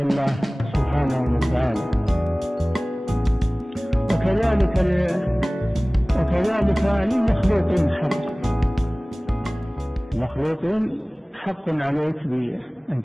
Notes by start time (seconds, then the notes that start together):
0.10 snare
0.27 snare
0.43 snare
0.60 mid tom
0.74 C#2 B3 D#4 E4 G#4, kick, closed hi-hat
0.93 muted conga
1.08 closed hi-hat, high conga
1.26 C#2, high conga
1.41 E3 B3 D#4, cross-stick, closed hi-hat, high conga
1.59 muted conga
1.74 B3 D#4 E4 G#4 B4, muted fingered electric bass stroke, closed hi-hat
1.93 G#2, kick
2.07 E2 B3 D4 F#4 G#4 D5, kick, closed hi-hat, muted conga, low conga
2.26 muted conga
2.42 muted fingered electric bass stroke, closed hi-hat
2.57 E2 B4, closed hi-hat
2.75 B3 D4 G#4, cross-stick, closed hi-hat, muted conga
3.07 A1 B3 C#4 E4 G#4, closed hi-hat, high conga, low conga
3.25 kick, closed hi-hat
3.41 A1, kick, closed hi-hat
3.60 muted conga
3.75 C#5, muted fingered electric bass stroke, closed hi-hat, high conga
3.93 A2 B3 C#4 E4 G#4, kick, high conga
4.08 A1 C#4 E4 G#4 E5, cross-stick, closed hi-hat, muted conga, high conga
4.27 muted conga
4.42 C#2 B3 C#4 E4 G#4, closed hi-hat
4.60 kick
4.76 D2 D5, kick, closed hi-hat, muted conga, low conga
5.08 C#3 A3 E4 F#4, closed hi-hat
5.27 B1
5.42 C#4 F#4 A4, cross-stick, closed hi-hat
5.61 A1
5.75 B1, closed hi-hat, high conga, low conga
5.95 kick
6.09 C#2 B3 C#4 E4 G#4 E5, kick, closed hi-hat, muted conga
6.28 muted conga
6.43 cross-stick, closed hi-hat, high conga
6.61 C#2, high conga
6.75 E3 B3 D#4, cross-stick, closed hi-hat, muted conga, high conga
6.94 muted conga
7.10 B3 D#4 E4 G#4, muted fingered electric bass stroke, closed hi-hat
7.28 G#2 D5, kick
7.43 E2 B3 D4 F#4 G4, kick, closed hi-hat, muted conga, low conga
7.51 G#4
7.77 E2, closed hi-hat
8.09 B3 D4 G#4, cross-stick, closed hi-hat
8.29 muted conga
8.42 A1 B3 C#4 E4 G#4, closed hi-hat, high conga, low conga
8.63 kick
8.78 A1, kick, closed hi-hat, muted conga
9.11 muted fingered electric bass stroke, closed hi-hat, high conga
9.27 A2 B3 C#4 E4 G#4, kick, high conga
9.42 A1 C#4 E4 G#4, cross-stick, closed hi-hat, muted conga, high conga
9.63 muted conga
9.76 C#2 B3 C#4 E4 G#4 B4, closed hi-hat
9.96 kick
10.12 D2 D5, kick, closed hi-hat, muted conga, low conga
10.28 C#2, muted conga
10.43 C#3 A3 E4 F#4, closed hi-hat
10.62 B1, high conga
10.78 A1 C#4 F#4 A4 C#5, snare, muted conga
10.97 snare, muted conga
11.12 C#2, snare, high conga, low conga
11.32 snare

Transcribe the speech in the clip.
الله سبحانه وتعالى. وكذلك وكذلك للمخلوقين حق. المخلوقين حق عليك بأن